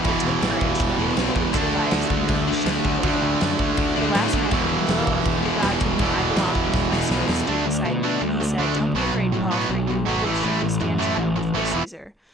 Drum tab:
CC |x-x-x-x-|x-x-x-x-|x-x-x-x-|x-x-x-x-|
SD |--o---o-|--o---o-|--o---o-|--o---o-|
BD |o--oo--o|o--oo--o|o--oo--o|o--oo--o|

CC |x-x-----|--------|--------|--------|
SD |--o-oooo|--------|--------|--------|
BD |o--oo---|--------|--------|--------|